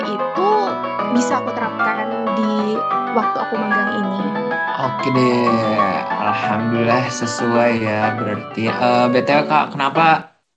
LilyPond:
<<
  \new Staff \with { instrumentName = "Mandolin" } { \time 4/4 \key d \major \tempo 4 = 188 b'8 c''8 cis''8 d''8 e''8 cis''8 d''8 b'8 | cis''8 d''8 e''8 f''8 e''8 a'8 cis''8 e''8 | d''8 ees''8 e''8 fis''8 g''8 b'8 d''8 gis''8~ | gis''8 r4 a''8 gis''8 a''8 b''8 c'''8 |
cis'''8 b''8 cis'''8 d'''8 cis'''8 b''8 a''8 g''8 | fis''8 e''8 d''8 cis''8 d''8 b'8 g'8 a'8 | b'8 d''8 fis''8 e''8 d''8 g'8 b'8 cis''8~ | cis''2 r2 | }
  \new Staff \with { instrumentName = "Five-string banjo" } { \time 4/4 \key d \major gis8 b8 e'8 b8 e'8 e'8 gis8 e'8 | e8 e'8 a8 g'8 cis'8 e8 e'8 cis'8 | g4 g'8 b8 g'8 d'8 g8 g'8 | gis8 e'8 b8 e'8 e'8 b8 e'8 e'8 |
a8 cis'8 g'8 cis'8 g'8 e'8 a8 g'8 | a8 d'8 d'8 d'8 d'8 d'8 d'8 d'8 | r4 <g b d'>8 r4. <g b d'>8 r8 | r4 <a d'>8 r4. <a d'>8 r8 | }
  \new Staff \with { instrumentName = "Steel-string acoustic guitar" } { \clef bass \time 4/4 \key d \major << { r4 <e gis b e'>8 <b e'>8 r4 <e gis b e'>4 | r4 <e a cis' e'>4 r2 | r4 <d g b g'>4 r4 <d g b g'>8 <b g'>8 | r4 <e gis b e'>4 r2 |
r4 <e a cis' e'>4 r4 <e a cis' e'>8 <cis' e'>8 | r4 <d a d' fis'>8 <d' fis'>8 r2 | r4 <d g b g'>4 r4 <g b g'>4 | r4 <d a d' fis'>4 r2 | } \\ { e,2 b,2 | a,2 b,4 a,4 | g,2 d2 | e,2 fis,4 gis,4 |
a,2 e,2 | d2 b,4 a,4 | g,2 d2 | d2 g,4 fis,4 | } >> }
  \new Staff \with { instrumentName = "Upright bass" } { \clef bass \time 4/4 \key d \major e,2 b,,2 | a,,2 e,,2 | g,,2 g,,4 fis,,4 | e,,4 d,4 cis,4 b,,4 |
a,,4 a,,4 b,,4 cis,4 | d,2 a,,2 | g,,2 b,,4 cis,4 | d,2 a,,2 | }
>>